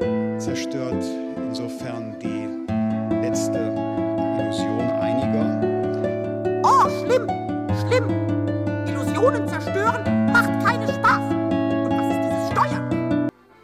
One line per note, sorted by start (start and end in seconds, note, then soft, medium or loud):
0.01 0.47 A2 soft
0.01 0.88 B4 medium
0.47 0.92 C4 soft
0.47 0.93 E4 soft
0.92 1.35 C4 soft
0.92 1.36 E4 soft
0.92 2.20 A4 soft
1.36 1.79 C4 soft
1.36 1.79 E4 soft
1.80 2.23 C4 soft
1.80 2.23 E4 soft
2.24 2.64 C4 soft
2.24 2.64 E4 soft
2.68 5.19 A2 medium
2.90 3.31 C#4 soft
3.11 3.96 E4 medium
3.33 3.75 C#4 medium
3.54 4.38 C#5 medium
3.76 4.17 C#4 soft
3.97 4.79 E4 soft
4.18 4.57 C#4 medium
4.39 5.23 C#5 medium
4.58 5.00 C#4 medium
4.79 5.22 E5 medium
5.02 5.23 C#4 soft
5.22 7.65 A2 medium
5.41 5.82 D4 medium
5.62 6.44 F#4 medium
5.83 6.23 D4 medium
6.04 6.84 D5 medium
6.24 6.64 D4 soft
6.45 7.69 F#4 medium
6.65 7.06 D4 medium
6.85 7.28 D5 medium
7.07 7.47 D4 soft
7.28 7.69 F#5 medium
7.49 7.69 D4 medium
7.69 10.04 G#2 medium
7.89 8.27 D4 medium
8.09 8.86 E4 medium
8.29 8.65 D4 medium
8.47 9.25 D5 medium
8.67 9.06 D4 medium
8.88 9.67 E4 medium
9.07 9.46 D4 medium
9.26 10.08 D5 medium
9.47 9.85 D4 medium
9.67 10.08 E5 medium
9.86 10.08 D4 medium
10.06 12.45 A2 medium
10.28 10.66 C#4 medium
10.47 11.29 E4 medium
10.67 11.08 C#4 medium
10.88 11.69 C#5 medium
11.09 11.50 C#4 medium
11.30 12.51 E4 medium
11.51 11.89 C#4 medium
11.70 12.50 C#5 medium
11.91 12.29 C#4 medium
12.10 12.50 E5 medium
12.30 12.51 C#4 medium
12.51 13.29 B2 loud
12.71 13.09 D4 medium
12.91 13.29 E4 medium
13.11 13.29 D4 medium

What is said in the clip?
zerstört insofern die letzte Illusion einiger. Oh, schlimm, schlimm. Illusionen zerstören macht keinen Spaß. Und was ist dieses Steuern denn?